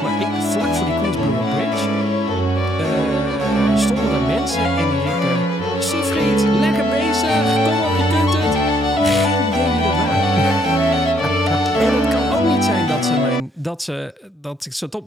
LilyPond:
<<
  \new Staff \with { instrumentName = "Violin" } { \time 4/4 \key fis \minor \tempo 4 = 108 b''16 gis''16 fis''16 e''16 gis''16 fis''16 e''16 d''16 cis''16 e''16 fis''16 e''16 d''8 cis''8 | a'8 d''8 cis''16 b'16 cis''16 d''16 cis''16 d''16 e''16 d''16 cis''16 d''16 e''16 fis''16 | gis''16 eis''16 d''16 cis''16 eis''16 d''16 cis''16 b'16 a'16 cis''16 d''16 cis''16 b'8 a'8 | \key d \major e''8 a''8 g''16 fis''16 g''16 a''16 b''16 a''16 b''16 cis'''16 a''16 g''16 a''16 fis''16 |
e''8 a''8 g''16 fis''16 g''16 a''16 g''16 fis''16 g''16 a''16 g''16 e''16 fis''16 e''16 | d''8 fis''8 e''16 d''16 e''16 fis''16 e''16 fis''16 g''16 a''16 g''16 fis''16 e''16 d''16 | }
  \new Staff \with { instrumentName = "Violin section" } { \time 4/4 \key fis \minor gis''16 e''16 d''16 cis''16 e''16 d''16 cis''16 b'16 a'16 cis''16 d''16 cis''16 b'8 a'8 | fis'8 b'8 a'16 gis'16 a'16 b'16 a'16 b'16 cis''16 b'16 a'16 b'16 cis''16 d''16 | eis''16 cis''16 b'16 a'16 cis''16 b'16 a'16 gis'16 fis'16 a'16 b'16 a'16 gis'8 fis'8 | \key d \major cis''8 fis''8 e''16 d''16 e''16 fis''16 g''16 fis''16 g''16 a''16 fis''16 e''16 fis''16 d''16 |
b'8 fis''8 e''16 d''16 e''16 fis''16 e''16 d''16 e''16 fis''16 e''16 cis''16 d''16 cis''16 | a'8 d''8 cis''16 b'16 cis''16 d''16 b'16 d''16 e''16 fis''16 e''16 d''16 cis''16 b'16 | }
  \new Staff \with { instrumentName = "Violin section" } { \time 4/4 \key fis \minor e'4 e'4 e'2 | fis'4 fis'4 fis'4 fis'4 | b'4 b'4 a'2 | \key d \major a'4 a'4 a'4 a'4 |
b'4 b'4 a'4 a'4 | a'2 e'4 e'4 | }
  \new Staff \with { instrumentName = "Harpsichord" } { \time 4/4 \key fis \minor gis,4 <e, d' e' b'>4 a,4 <gis, cis' e' a'>4 | fis,4 <d, cis' fis' a'>4 <cis, cis' fis' a'>4 <d, cis' fis' a'>4 | eis,4 <eis cis' gis' b'>4 fis,4 <cis, cis' fis' a'>4 | \key d \major e,4 <a, cis' g' a'>4 fis,4 <d, d' fis' a'>4 |
g,4 <e, d' e' b'>4 g,4 <e, cis' e' a'>4 | fis,4 <d, a fis' a'>4 g,4 <b, b e' g'>4 | }
  \new Staff \with { instrumentName = "Viola section" } { \time 4/4 \key fis \minor d'4 d'4 cis'2 | cis'4 cis'4 cis'4 cis'4 | cis'4 cis'4 cis'2 | \key d \major cis'4 cis'4 d'4 d'4 |
d'4 d'4 cis'4 cis'4 | d'4 cis'4 b4 b4 | }
  \new Staff \with { instrumentName = "Cello section" } { \clef bass \time 4/4 \key fis \minor gis,4 e,4 a,4 gis,4 | fis,4 d,4 cis,4 d,4 | eis,4 eis4 fis,4 cis,4 | \key d \major e,4 a,4 fis,4 d,4 |
g,4 e,4 g,4 e,4 | fis,4 d,4 g,4 b,4 | }
>>